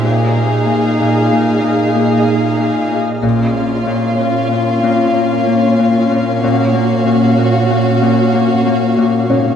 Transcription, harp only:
X:1
M:5/4
L:1/8
Q:1/4=94
K:Bbm
V:1 name="Harp" clef=bass
B,, B, B,, B,, B,, B,, B, B, B,, B,, | B,, B, B,, B,, B,, B,, B, B, B,, B,, | B,, B, B,, B,, B,, B,, B, B, B,, B,, |]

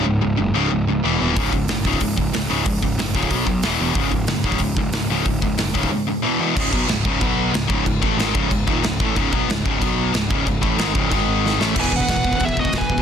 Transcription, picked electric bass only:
X:1
M:4/4
L:1/8
Q:1/4=184
K:C#m
V:1 name="Picked electric bass" clef=bass
C,,, C,,, F,,, C,,, C,,, C,,, E,,, D,,, | C,,, C,,, F,,, C,,, C,,, C,,, C,,, C,,, | C,,, C,,, F,,, C,,, B,,, B,,, E,,, E,,, | C,,, C,,, F,,, C,,, C,,, C,,, C,,, C,,, |
C,,, C,,, F,,, D,,, z4 | C,,, B,,, C,,, C,,, B,,,2 C,,, C,,, | C,,, A,,, G,,, C,,, C,,, D,,, C,,, A,,, | C,,, B,,, C,,, C,,, B,,,2 C,,, C,,, |
C,,, A,,, G,,, C,,, G,,,3 A,,, | E,,,2 E,,, E,,, E,,,2 E,,, E,,, |]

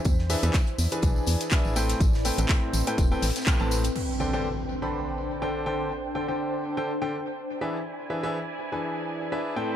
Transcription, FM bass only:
X:1
M:4/4
L:1/16
Q:"Swing 16ths" 1/4=123
K:Em
V:1 name="FM bass" clef=bass
E,,2 z E,, z2 E,, z B,,, z E,, z2 A,,,2 z | A,,,2 z A,,, z2 A,,, z E,,, z A,,, z2 A,,,2 z | z16 | z16 |
z16 |]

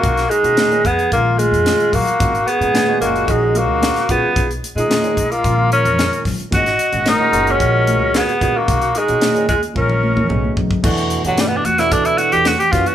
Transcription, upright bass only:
X:1
M:4/4
L:1/16
Q:1/4=111
K:Blyd
V:1 name="Upright bass" clef=bass
B,,,2 z B,,2 z E,,2 A,,,3 E,,2 z A,,, z | G,,,2 z G,,2 z F,,,2 A,,,3 C,,2 z B,,, z | B,,,2 z B,,2 z B,,,2 A,,,3 E,,2 z A,,, z | G,,,2 z G,,,2 z F,,,2 A,,,3 C,,2 z B,,, z |
B,,,2 z B,,2 z D,,2 A,,,3 E,, B,,,2 B,,, z | [K:Edor] E,,3 G,,3 E,,2 D,,2 z E,,2 z F,, z |]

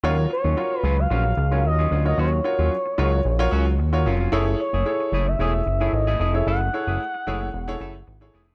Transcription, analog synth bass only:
X:1
M:4/4
L:1/16
Q:1/4=112
K:Ebm
V:1 name="Analog synth bass" clef=bass
E,,2 z E,, z2 D,,2 B,,,2 D,,2 E,,2 =D,,2 | E,,2 z E,, z2 D,,2 B,,,2 D,,2 E,,2 F,,,2 | G,,,2 z G,,, z2 G,,,2 _F,,,2 G,,,2 A,,,2 =F,,,2 | G,,,2 z G,,, z2 G,,,2 _F,,,2 G,,,2 A,,,2 =F,,,2 |]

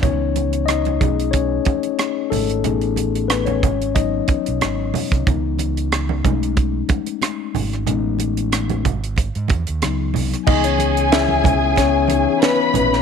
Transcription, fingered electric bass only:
X:1
M:4/4
L:1/16
Q:"Swing 16ths" 1/4=92
K:C#m
V:1 name="Fingered electric bass" clef=bass
C,,6 B,,,4 z4 G,,,2 | A,,,6 G,,,4 z B,,, G,,,2 z ^B,,, | C,,6 B,,,4 z4 G,,,2 | A,,,6 G,,,3 G,, E,, D,, C,,2 ^B,,, z |
C,,8- C,,3 z3 ^A,,,2 |]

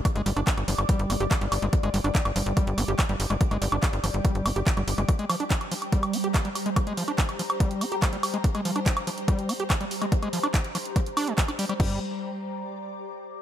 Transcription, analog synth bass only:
X:1
M:4/4
L:1/16
Q:1/4=143
K:Gm
V:1 name="Analog synth bass" clef=bass
z G,,, G,,, G,,, z G,,, G,,, G,,, z G,,, G,,, G,,, z G,,, G,,, G,,, | z G,,, G,,, G,,, z G,,, G,,, G,,, z G,,, G,,, G,,, z G,,, G,,, G,,, | z G,,, G,,, G,,, z G,,, G,,, G,,, z G,,, G,,, G,,, z G,,, G,,, G,,, | z16 |
z16 | z16 | z16 | G,,,2 z12 z2 |]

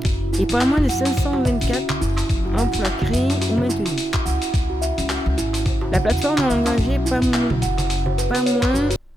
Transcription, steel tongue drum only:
X:1
M:4/4
L:1/16
Q:"Swing 16ths" 1/4=107
K:C#m
V:1 name="Steel tongue drum"
F z E3 F f z2 F e C F z E2- | E F f z2 F e C F z E3 z f z | z F e C F z E3 F f z2 F e C | F z E3 F f z2 F B B c z F F |]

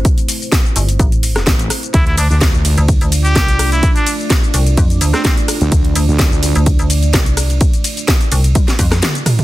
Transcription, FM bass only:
X:1
M:4/4
L:1/16
Q:"Swing 16ths" 1/4=127
K:Ddor
V:1 name="FM bass" clef=bass
z6 G,,,2 A,,,4 z4 | z2 D,, z4 D,,2 D,,3 C,,4 | z6 C,,2 F,,2 D,, z4 z | z2 D,, z4 D,,2 D,,3 C,,4 |
z6 C,,2 z2 F,,2 z4 |]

